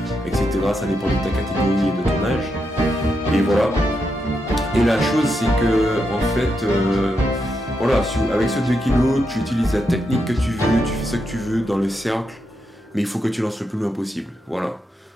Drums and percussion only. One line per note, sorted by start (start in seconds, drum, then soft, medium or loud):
0.33 taiko loud
0.58 taiko rim soft
1.07 taiko medium
1.32 taiko low medium
2.05 taiko loud
2.78 taiko medium
3.04 taiko low medium
3.76 taiko loud
4.50 taiko medium
4.74 taiko low medium
5.47 taiko loud
6.21 taiko medium
6.45 taiko low medium
7.18 taiko loud
7.92 taiko medium
8.16 taiko low medium
8.90 taiko loud
9.63 taiko medium
9.88 taiko high medium
10.13 taiko high medium
10.38 taiko low loud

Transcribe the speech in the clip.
etc. Ça dépend de ta catégorie et de ton âge. Et voilà, et la chose, c'est que, en fait, euh, voilà, avec ce 2 kg, tu utilises la technique que tu veux, tu fais ce que tu veux dans le cercle, mais il faut que tu lances le plus loin possible. Voilà.